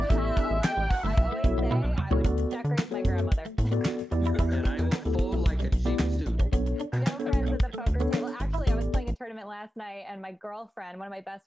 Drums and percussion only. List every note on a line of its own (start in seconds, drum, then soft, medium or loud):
0.10 kick loud
0.10 closed hi-hat medium
0.37 kick medium
0.37 closed hi-hat medium
0.64 snare loud
0.64 clap loud
0.64 closed hi-hat loud
0.91 kick medium
0.91 open hi-hat medium
1.17 kick loud
1.17 closed hi-hat medium
1.44 kick medium
1.44 closed hi-hat medium
1.71 high tom medium
1.98 mid tom loud
2.11 floor tom medium
2.24 kick loud
2.24 closed hi-hat medium
2.38 closed hi-hat medium
2.51 closed hi-hat medium
2.65 closed hi-hat soft
2.78 snare loud
2.78 clap medium
2.92 closed hi-hat medium
3.05 kick medium
3.05 closed hi-hat medium
3.18 closed hi-hat soft
3.32 kick loud
3.32 closed hi-hat medium
3.45 closed hi-hat soft
3.58 kick medium
3.58 closed hi-hat medium
3.72 closed hi-hat medium
3.85 snare loud
3.85 clap medium
3.99 closed hi-hat medium
4.12 closed hi-hat medium
4.25 closed hi-hat medium
4.39 kick loud
4.39 closed hi-hat medium
4.52 closed hi-hat medium
4.65 kick medium
4.65 closed hi-hat medium
4.79 closed hi-hat medium
4.92 snare loud
4.92 clap medium
5.05 closed hi-hat soft
5.19 kick medium
5.19 closed hi-hat medium
5.32 closed hi-hat soft
5.46 kick loud
5.46 closed hi-hat medium
5.59 closed hi-hat soft
5.72 kick medium
5.72 closed hi-hat medium
5.86 closed hi-hat soft
5.99 snare medium
5.99 clap medium
6.13 closed hi-hat medium
6.26 closed hi-hat medium
6.39 kick medium
6.39 closed hi-hat medium
6.53 kick medium
6.53 closed hi-hat medium
6.66 closed hi-hat soft
6.80 closed hi-hat medium
6.93 closed hi-hat soft
7.06 snare loud
7.06 clap medium
7.20 closed hi-hat medium
7.33 kick medium
7.33 closed hi-hat medium
7.46 closed hi-hat soft
7.60 kick loud
7.60 closed hi-hat medium
7.73 closed hi-hat soft
7.87 kick medium
7.87 closed hi-hat medium
8.00 closed hi-hat medium
8.13 snare medium
8.13 clap medium
8.27 closed hi-hat medium
8.40 closed hi-hat medium
8.54 closed hi-hat medium
8.67 kick loud
8.67 closed hi-hat medium
8.81 closed hi-hat medium
8.94 kick medium
8.94 closed hi-hat medium
9.07 closed hi-hat soft